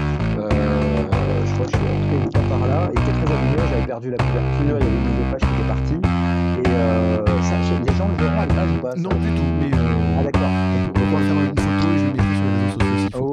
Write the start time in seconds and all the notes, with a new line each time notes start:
Already playing: D2
0.20 A1
0.51 D2, cajon bass, cajon slap
0.82 cajon slap
0.97 cajon slap
1.12 G1, cajon bass
1.73 G1, cajon bass, cajon slap
2.35 G1, cajon bass
2.51 cajon slap
2.96 B1, cajon bass, cajon slap
3.26 C2
3.58 C2, cajon bass
4.19 C2, cajon bass, cajon slap
4.80 C2, cajon bass
5.42 C2, cajon bass, cajon slap
6.03 F2, cajon bass
6.64 F2, cajon bass, cajon slap
7.26 F2, cajon bass
7.88 F2, cajon bass, cajon slap
8.18 E2
8.49 E2, cajon bass
9.11 E2, cajon bass, cajon slap
9.73 E2, cajon bass
10.34 F#2, cajon bass, cajon slap
10.96 G2, cajon bass
11.57 G2, cajon bass, cajon slap
12.19 G2, cajon bass
12.80 G2, cajon bass, cajon slap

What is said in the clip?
euh, je crois que je en tout cas il est pas par là. Il était très abîmé. J'avais perdu la couverture. Il y avait une ou deux pages qui étaient parties. Et euh, ça, les gens le verront à l'image ou pas ça Non, du tout, mais euh, Ah d'accord. on, peut, on Donc, pourra on- faire une photo et je le mettrai sur les réseaux sociaux s'il faut.